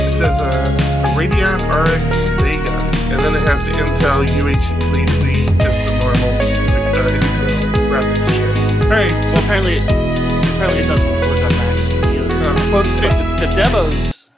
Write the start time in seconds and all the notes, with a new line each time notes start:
Already playing: C#2 F3 G#3 C#4 G#4 C#5 D#5
0.00 F3
0.12 closed hi-hat
0.24 F4 F5, kick, closed hi-hat
0.39 closed hi-hat
0.52 C#4, closed hi-hat
0.65 closed hi-hat
0.79 G#3, snare, closed hi-hat
0.92 closed hi-hat
1.04 F3 G#5, open hi-hat
1.19 closed hi-hat
1.31 D#1 D#3 F#3 A#3 F#4 G#4 A#4, kick, closed hi-hat
1.46 closed hi-hat
1.59 D#4, closed hi-hat
1.73 closed hi-hat
1.86 A#3, snare, closed hi-hat
1.99 closed hi-hat
2.11 F#3 A#4, open hi-hat
2.26 closed hi-hat
2.38 F#4, kick, closed hi-hat
2.53 closed hi-hat
2.66 D#4, closed hi-hat
2.80 closed hi-hat
2.93 A#3, snare, closed hi-hat
3.07 closed hi-hat
3.19 F#3 G#4, open hi-hat
3.33 closed hi-hat
3.47 E1 E3 G#3 B3 G#4 B4, kick, closed hi-hat
3.60 closed hi-hat
3.73 E4, closed hi-hat
3.87 closed hi-hat
4.00 B3, snare, closed hi-hat
4.14 closed hi-hat
4.27 G#3, open hi-hat
4.41 closed hi-hat
4.54 G#4, kick, closed hi-hat
4.67 closed hi-hat
4.81 B4, snare, closed hi-hat
4.94 closed hi-hat
5.08 G#3, snare, closed hi-hat, high tom
5.21 closed hi-hat, high tom
5.34 G#3, open hi-hat
5.48 closed hi-hat, mid tom
5.60 G#1 G#3 B3 D#4 G#4 B4 D#5 B5, kick, closed hi-hat, crash
5.88 D#4, closed hi-hat
6.01 closed hi-hat
6.15 B3, snare, closed hi-hat
6.40 G#3 B3 D#4 G#4 B4 C#5, open hi-hat
6.55 closed hi-hat
6.68 G#4, kick, closed hi-hat
6.86 C#5
6.93 D#4 B4, closed hi-hat
7.08 closed hi-hat
7.22 B3, snare, closed hi-hat
7.49 G#3, open hi-hat
7.62 closed hi-hat
7.74 G#3 B3 D#4 G#4 B4, kick, closed hi-hat
8.01 D#4 G#4, closed hi-hat
8.15 closed hi-hat
8.27 B3 F#4, snare, closed hi-hat
8.56 G#3 B3 D#4 G#4 B4, open hi-hat
8.69 closed hi-hat
8.81 G#4, kick, closed hi-hat
9.09 D#4, snare, closed hi-hat
9.22 closed hi-hat
9.36 B3, snare, closed hi-hat
9.63 G#3, open hi-hat
9.76 closed hi-hat
9.88 E1 G#3 B3 E4 F#4 G#4 D#5 F#5, kick, closed hi-hat
10.16 B3, closed hi-hat
10.30 closed hi-hat
10.43 G#3, snare, closed hi-hat
10.69 F#3 G#3 B3 E4 F#4 G#4 C#5, open hi-hat
10.83 closed hi-hat
10.97 E4, kick, closed hi-hat
11.22 B3 B4, closed hi-hat
11.37 closed hi-hat
11.50 G#3, snare, closed hi-hat
11.77 F#3, open hi-hat
11.91 closed hi-hat
12.03 G#3 B3 E4 F#4 G#4 G#5, kick, closed hi-hat
12.29 B3 F#4, closed hi-hat
12.44 closed hi-hat
12.56 G#3 G#4, snare, closed hi-hat
12.84 F#3 G#3 B3 E4 F#4 G#4, open hi-hat
12.98 closed hi-hat
13.10 E4 E5, kick, closed hi-hat
13.38 B3, snare, closed hi-hat
13.51 closed hi-hat
13.65 G#3, snare, closed hi-hat
13.91 F#3, open hi-hat
14.05 closed hi-hat